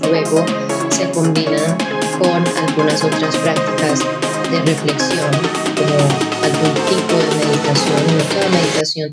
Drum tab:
HH |x-oxx-oxx-oxx-ox|x-oxx-oxx-oxx-ox|x-oxx-oxx-oxx-ox|x-oxx-oxx-oxx-ox|
SD |o---o---o---o---|o-o-o-o-o-o-o-o-|o-o-o-o-o-o-o-o-|oooooooooooooooo|

HH |x-oxx-oxx-oxx-ox|
SD |oooooooooooooooo|